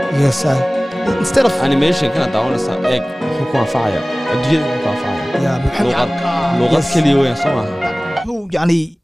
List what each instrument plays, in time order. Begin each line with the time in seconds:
Already playing: upright piano C#3 F#3 A#3 D#5, steel-string acoustic guitar A#3, string section A#3 F#4 C#5
0.00 steel-string acoustic guitar F#3 C#4, upright piano C#5
0.21 steel-string acoustic guitar F#3
0.38 steel-string acoustic guitar A#3
0.56 steel-string acoustic guitar F#3
0.74 steel-string acoustic guitar C#4
0.92 steel-string acoustic guitar F#3
1.07 upright piano C#3 F#3 A#3 A#4, steel-string acoustic guitar F#3 C#4
1.27 steel-string acoustic guitar F#3
1.44 steel-string acoustic guitar A#3
1.62 steel-string acoustic guitar F#3
1.80 steel-string acoustic guitar C#4
1.97 steel-string acoustic guitar F#3
2.15 steel-string acoustic guitar F#3 C#4
2.33 steel-string acoustic guitar F#3
2.50 upright piano C#3 F#3 A#3, steel-string acoustic guitar A#3
2.68 steel-string acoustic guitar F#3
2.84 steel-string acoustic guitar C#4, upright piano D#5
3.04 steel-string acoustic guitar F#3
3.20 upright piano D#3 G#3 B3, steel-string acoustic guitar D#3 D#4, string section B3 G#4 D#5
3.39 steel-string acoustic guitar D#3
3.55 steel-string acoustic guitar B3, upright piano C#5
3.76 steel-string acoustic guitar D#3
3.93 steel-string acoustic guitar D#4
4.10 steel-string acoustic guitar D#3
4.26 steel-string acoustic guitar D#3 D#4, upright piano B4
4.46 steel-string acoustic guitar D#3
4.64 steel-string acoustic guitar B3
4.82 steel-string acoustic guitar D#3
5.00 steel-string acoustic guitar D#4
5.17 steel-string acoustic guitar D#3
5.33 upright piano F3 G#3 C#4 C#5, steel-string acoustic guitar F3 C#4, string section C#4 F5
5.53 steel-string acoustic guitar F3
5.71 steel-string acoustic guitar G#3
5.90 steel-string acoustic guitar F3
6.07 steel-string acoustic guitar C#4
6.25 steel-string acoustic guitar F3
6.43 steel-string acoustic guitar F3 C#4
6.60 steel-string acoustic guitar F3
6.78 steel-string acoustic guitar G#3
6.96 steel-string acoustic guitar F3
7.14 steel-string acoustic guitar C#4
7.32 steel-string acoustic guitar F3
7.39 upright piano F5
7.46 upright bass F#1, upright piano F#3 A#3 C#4 D#5, steel-string acoustic guitar F#3 C#4, string section C#4 F#4 A#4
7.67 steel-string acoustic guitar F#3
7.81 steel-string acoustic guitar A#3, upright piano F5
8.02 steel-string acoustic guitar F#3
8.17 steel-string acoustic guitar C#4, upright piano F#5